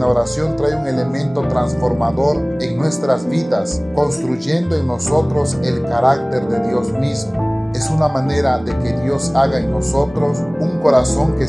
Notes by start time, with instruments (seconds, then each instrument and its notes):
Already playing: soft synth lead G#4
0.07 upright bass A#1
0.95 tine electric piano F3 A#3 C4 D4 G#4
1.40 upright bass D#2, tine electric piano F3 A#3 D4 D#4 G4
1.44 soft synth lead D5
2.19 soft synth lead A#4
2.34 upright bass D2, soft synth lead C5
2.77 tine electric piano F3 A#3 D4 D#4 G4, soft synth lead D5
3.05 tine electric piano F3 A#3 D4 D#4 A4
3.25 soft synth lead C5
3.71 upright bass D2
3.99 soft synth lead A#4
5.05 upright bass E2, tine electric piano G3 A#3 D4 E4 G4
5.36 soft synth lead D5
5.52 upright bass E2, soft synth lead A#4
6.40 tine electric piano G3 A#3 D4 E4 A4
6.71 tine electric piano G3 A#3 D4 E4 A#4
6.88 upright bass A1
7.34 upright bass A1
8.23 tine electric piano G3 A#3 C#4 E4 A4
8.67 upright bass D2, tine electric piano F3 A3 C4 D4 A4, soft synth lead D5
9.43 tine electric piano F3 A3 C4 D4 A4, soft synth lead A4
9.61 upright bass C2, soft synth lead C5
10.08 soft synth lead D5
10.35 tine electric piano F3 A3 C4 D4 A4
10.53 soft synth lead C5
10.98 upright bass C2
11.28 soft synth lead A4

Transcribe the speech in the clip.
la oración trae un elemento transformador en nuestras vidas, construyendo en nosotros el carácter de Dios mismo. Es una manera de que Dios haga en nosotros un corazón que